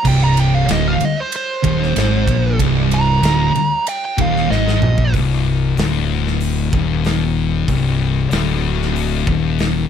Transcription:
0.05 C1 C2 G5, kick, crash
0.24 A#5
0.37 G5, ride
0.55 F5
0.68 D1 D2 D#5, snare, ride
0.88 F5
0.99 muted distorted electric guitar stroke, muted fingered electric bass stroke, ride
1.05 D#5
1.20 C5
1.32 C5, ride
1.64 D#1 D#2, kick, ride
1.83 snare
1.96 G#1 G#2, snare, ride
2.27 A#1 A#2, kick, ride
2.59 C1 C2, kick, ride
2.91 A#5, ride
3.22 D1 D2, snare, ride
3.54 muted fingered electric bass stroke, muted distorted electric guitar stroke, ride
3.87 G5, ride
4.05 G5
4.18 D#1 D#2 F5, kick, ride
4.36 snare
4.50 G#1 G#2 D#5, snare
4.68 snare
4.82 A#1 A#2, mid tom
4.98 kick
5.14 C1 C2, kick, open hi-hat
5.77 D1 D2, snare, open hi-hat
6.27 snare
6.41 open hi-hat
6.73 D#1 D#2, kick
7.04 snare, open hi-hat
7.68 C1 C2, kick, open hi-hat
8.31 D1 D2, snare, open hi-hat
8.81 snare
8.96 open hi-hat
9.27 D#1 D#2, kick
9.59 snare, open hi-hat

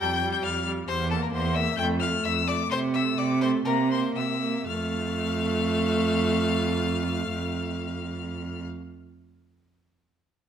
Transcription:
Already playing: G3
0.00 F2 G5 G6
0.21 G3
0.32 G5 G6
0.43 F2 F5 F6
0.65 G3
0.87 E2 C5 C6
1.09 A#3 A4 A5
1.22 A#4 A#5
1.31 E2 C5 C6
1.54 A#3 E5 E6
1.77 F2 A3 G5 G6
2.00 A3 F5 F6
2.23 F2 E5 E6
2.47 A3 D5 D6
2.70 C3 C5 C6
2.94 A3 E5 E6
3.17 C3 D5 D6
3.41 A3 C5 C6
3.65 C3 A#3 A#4 A#5
3.90 A#3 C5 C6
4.15 C3 E5 E6
4.41 A#3
4.67 F2 A3 F5 F6

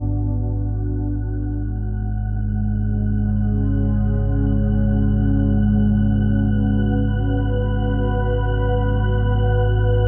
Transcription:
Already playing: B3
0.02 G#1 G#2 G#3 F#4 F#5
0.72 C#4
2.30 F#4
3.74 B4
8.16 B3
9.73 D4

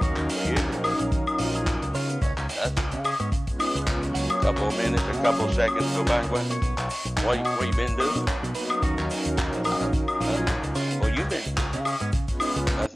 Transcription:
Already playing: F#3 C#4 D#4 A#4 F5
0.01 D#2 D#4 F#4, kick, closed hi-hat, shaker
0.16 D#2, clap, shaker
0.30 open hi-hat, shaker
0.45 D#2, closed hi-hat, shaker
0.57 F#4, kick, clap, closed hi-hat, shaker
0.72 A#1 D#4, closed hi-hat, shaker
0.84 G#4 A#4, open hi-hat, high woodblock, shaker
0.99 A#1 C#4, closed hi-hat, shaker
1.12 D#3, kick, closed hi-hat, shaker
1.27 F#3 C#4 D#4 F4 A#4, high woodblock, shaker
1.38 A#1 F4, open hi-hat, shaker
1.54 F#3 C#4 D#4 F4 G#4 A#4, closed hi-hat, shaker
1.67 kick, clap, closed hi-hat, shaker
1.82 C#2, closed hi-hat, shaker
1.95 C#3 F4 C#5, open hi-hat, shaker
2.09 B3, closed hi-hat, shaker
2.22 C#2 C#4, kick, closed hi-hat, shaker
2.37 C#2 C#4, clap, shaker
2.49 open hi-hat, shaker
2.64 C#2, closed hi-hat, shaker
2.77 F4, kick, clap, closed hi-hat, shaker
2.91 C#3 C#4, closed hi-hat, shaker
3.04 C#4 G#4, open hi-hat, high woodblock, shaker
3.20 G#2 B3 C#4, closed hi-hat, shaker
3.32 C#3, kick, closed hi-hat, shaker
3.47 G#3 B3 C#4 F4 B4, kick, closed hi-hat, shaker
3.59 D#4, open hi-hat, high woodblock, shaker
3.75 C#2 G#3 B3 C#4 F4 B4, closed hi-hat, shaker
3.87 kick, clap, closed hi-hat, shaker
4.02 F#3 A#3 C#4 C#5, closed hi-hat, shaker
4.14 C#2 F#5, open hi-hat, shaker
4.30 F4, closed hi-hat, high woodblock, shaker
4.42 C#2 F#4, kick, closed hi-hat, shaker
4.57 C#2, clap, shaker
4.70 open hi-hat, shaker
4.85 C#2, closed hi-hat, shaker
4.97 A#4, kick, clap, closed hi-hat, shaker
5.13 C#3 F#4, closed hi-hat, shaker
5.25 G#4 C#5, open hi-hat, high woodblock, shaker
5.40 G#2 F4, closed hi-hat, shaker
5.52 F#3, kick, closed hi-hat, shaker
5.67 F#3 A#3 C#4 F4 A#4, high woodblock, shaker
5.80 C#3 G#4, open hi-hat, shaker
5.95 F#3 A#3 C#4 F4 G#4 A#4, closed hi-hat, shaker
6.07 kick, clap, closed hi-hat, shaker
6.23 C#2, closed hi-hat, shaker
6.35 B2 B4, open hi-hat, shaker
6.50 A#3 C#5, closed hi-hat, shaker
6.62 B1 B3, kick, closed hi-hat, shaker
6.78 B1, clap, closed hi-hat, shaker
6.90 open hi-hat, shaker
7.05 B1, closed hi-hat, shaker
7.17 D#4, kick, clap, closed hi-hat, shaker
7.33 B2 B3, closed hi-hat, shaker
7.45 F#4 C#5, open hi-hat, high woodblock, shaker
7.60 F#2 A#3, closed hi-hat, shaker
7.72 B2 C#5, kick, closed hi-hat, shaker
7.87 F#3 A#3 B3 D#4 A#4, kick, closed hi-hat, shaker
8.00 A#3, open hi-hat, high woodblock, shaker
8.15 B2, closed hi-hat, shaker
8.27 C#4, kick, clap, closed hi-hat, shaker
8.43 B2 F#3, closed hi-hat, shaker
8.55 F#3 A#3 B3 D#4 B4, open hi-hat, shaker
8.70 F#3 B3 C#4 D#4 A#4 F5, closed hi-hat, high woodblock, shaker
8.82 D#2 D#4 F#4, kick, closed hi-hat, shaker
8.98 D#2, clap, shaker
9.10 open hi-hat, shaker
9.25 D#2, closed hi-hat, shaker
9.37 F#4, kick, clap, closed hi-hat, shaker
9.53 A#1 D#4, closed hi-hat, shaker
9.64 G#4 A#4, open hi-hat, high woodblock, shaker
9.80 A#1 C#4, closed hi-hat, shaker
9.93 D#3, kick, closed hi-hat, shaker
10.08 F#3 C#4 D#4 F4 A#4, high woodblock, shaker
10.20 A#1 F4, open hi-hat, shaker
10.35 F#3 C#4 D#4 F4 G#4 A#4, closed hi-hat, shaker
10.47 kick, clap, closed hi-hat, shaker
10.63 C#2, closed hi-hat, shaker
10.75 C#3 F4 C#5, open hi-hat, shaker
10.91 B3, closed hi-hat, shaker
11.03 C#2 C#4, kick, closed hi-hat, shaker
11.17 C#2 C#4, clap, shaker
11.30 open hi-hat, shaker
11.45 C#2, closed hi-hat, shaker
11.58 F4, kick, clap, closed hi-hat, shaker
11.73 C#3 C#4, closed hi-hat, shaker
11.85 C#4 G#4, open hi-hat, high woodblock, shaker
12.00 G#2 B3 C#4, closed hi-hat, shaker
12.12 C#3, kick, closed hi-hat, shaker
12.28 G#3 B3 C#4 F4 B4, kick, closed hi-hat, shaker
12.40 D#4, open hi-hat, high woodblock, shaker
12.55 C#2 G#3 B3 C#4 F4 B4, closed hi-hat, shaker
12.68 kick, clap, closed hi-hat, shaker
12.82 F#3 A#3, closed hi-hat, shaker

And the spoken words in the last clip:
What you doing? Uh, nothing. A couple of minutes, a couple of seconds go by. Well, what you, what you been doing? Uh, nothing. Well, you've been doing? Nothing.